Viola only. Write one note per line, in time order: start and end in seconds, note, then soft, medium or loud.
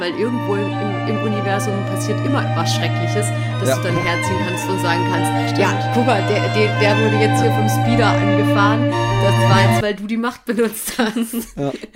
0.00 0.11 C4 medium
0.13 2.44 D5 medium
2.42 3.52 D#5 medium
3.51 4.60 C5 medium
4.61 5.74 A#4 medium
5.72 7.85 C5 medium
7.83 8.91 D5 medium
8.92 9.81 D5 loud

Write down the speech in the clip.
weil irgendwo im, im Universum passiert immer was Schreckliches, dass ja. du dann herziehen mhm. kannst und sagen kannst, Stimmt. ja, guck mal, der, der, der wurde jetzt ja. hier vom Speeder angefahren, das war jetzt, weil du die Macht benutzt hast.